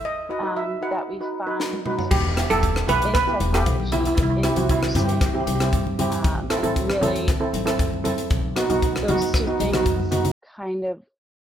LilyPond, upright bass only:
\new Staff \with { instrumentName = "Upright bass" } { \clef bass \time 4/4 \key b \phrygian \tempo 4 = 116 r1 | \key e \minor e,,8. e,,8. b,,8 r8 e,,8 b,,4 | c,8. c,8. g,8 r8 c,8 g,4 | a,,8. a,,8. e,8 r8 a,,8 fis,4 |
b,,8. b,,8. fis,8 r8 b,,8 fis,4 | }